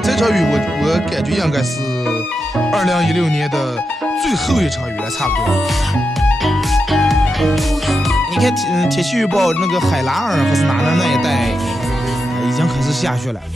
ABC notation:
X:1
M:3/4
L:1/16
Q:1/4=123
K:E
V:1 name="Violin"
e8 z4 | [K:B] d4 d'2 b a g4 | f2 f g a2 g a g3 f | e4 e'2 c' b a4 |
g2 g a b2 g a g3 f | d4 d'2 b a g4 | e4 e'2 c' b a4 | d4 d'2 b a g f2 a |
a4 b4 z4 |]
V:2 name="Violin"
G8- G2 z2 | [K:B] z4 B4 c4 | z4 B4 B4 | z4 G4 F4 |
z4 F4 F4 | z4 F4 G4 | z4 G4 F4 | D4 D4 E4 |
D4 D6 z2 |]
V:3 name="Viola"
G, G, E, G, G, E, G, G, E, G, G, E, | [K:B] z4 D3 z D3 z | z4 D3 z D3 z | z4 E3 z E3 z |
z4 D3 z D3 z | z4 C3 z B,3 z | z4 B,3 z C3 z | C4 B,4 A,4 |
B,4 B,6 z2 |]
V:4 name="Cello" clef=bass
E,, E,, E,, E,, E,, E,, E,, E,, E,, E,, E,, E,, | [K:B] B,,3 z4 z A,,3 z | G,,3 z8 z | E,,3 z4 z F,,3 z |
B,,3 z8 z | D,3 z4 z G,,3 z | C,3 z4 z F,,3 z | =G,,4 ^G,,4 F,,4 |
B,,8- B,,2 z2 |]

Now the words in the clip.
这场雨我我感觉应该是二零一六年的最后一场雨了，差不多。你看天天气预报，那个海拉尔还是哪哪那一带，已经开始下雪了。